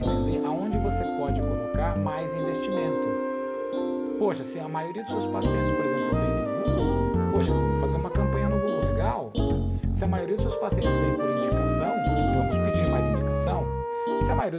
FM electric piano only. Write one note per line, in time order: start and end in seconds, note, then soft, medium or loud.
0.00 0.12 B3 medium
0.00 0.95 D4 medium
0.00 0.25 C5 soft
0.00 0.24 D#5 medium
0.05 0.97 C4 loud
0.05 0.96 F4 medium
0.05 0.97 A4 loud
1.04 2.25 C4 medium
1.04 2.25 D4 medium
1.04 2.26 F4 medium
1.09 2.27 A4 medium
2.38 2.69 C4 medium
2.38 2.70 D4 medium
2.38 2.71 F4 medium
2.43 2.72 G4 medium
2.72 3.64 C4 medium
2.72 3.64 D4 medium
2.72 3.65 F4 medium
2.77 3.66 A#4 medium
3.73 4.75 C4 medium
3.73 4.76 D4 medium
3.73 4.77 F4 medium
3.77 4.77 A4 medium
4.77 4.96 A#5 medium
4.98 5.09 G5 medium
5.08 5.39 G2 medium
5.08 5.40 B3 medium
5.08 5.40 D#4 medium
5.08 5.41 F4 medium
5.08 5.41 F5 medium
5.13 5.42 A#4 medium
5.42 5.89 A#3 medium
5.42 5.90 D4 medium
5.42 5.90 D#4 medium
5.47 5.91 G4 loud
5.97 6.53 A#3 medium
5.97 6.54 C4 medium
5.97 6.55 D#4 medium
6.02 6.05 A4 medium
6.09 6.59 A#4 medium
6.65 6.76 A#3 medium
6.65 6.79 D4 medium
6.65 6.79 D#4 medium
6.70 6.80 F4 medium
6.78 7.38 A#3 medium
6.78 7.39 C4 medium
6.78 7.40 D#4 medium
6.82 6.88 F#4 medium
6.89 7.44 G4 medium
7.45 8.06 B3 medium
7.45 8.06 D#4 medium
7.45 8.07 F4 medium
7.50 8.08 G#4 medium
8.68 8.80 A#3 medium
8.68 8.81 D4 medium
8.68 8.82 E4 medium
8.72 8.82 G4 medium
9.35 9.47 A#3 medium
9.35 9.48 C#4 medium
9.35 9.49 E4 medium
9.40 9.50 G#4 loud
10.17 10.37 G4 medium
10.17 10.36 A#4 medium
10.38 10.49 A4 medium
10.38 10.49 C5 medium
10.51 10.71 A#4 medium
10.51 10.70 D5 medium
10.72 11.04 A4 medium
10.72 11.03 C5 medium
10.82 11.28 A#3 loud
10.82 11.29 D4 medium
10.82 11.30 D#4 medium
10.87 11.31 G4 loud
11.37 11.93 A#3 medium
11.37 11.93 C4 medium
11.37 11.94 D#4 medium
11.42 11.95 G4 medium
12.04 12.15 A#3 medium
12.04 12.18 D4 medium
12.04 12.18 D#4 medium
12.09 12.19 A4 medium
12.16 12.77 A#3 medium
12.16 12.78 C4 medium
12.16 12.79 D#4 medium
12.21 12.28 F4 medium
12.28 12.83 G4 medium
12.83 13.45 B3 medium
12.83 13.45 D#4 medium
12.83 13.46 F4 medium
12.88 12.95 G4 medium
12.95 13.51 G#4 medium
14.07 14.19 A#3 medium
14.07 14.20 D4 medium
14.07 14.21 E4 medium
14.11 14.21 G4 medium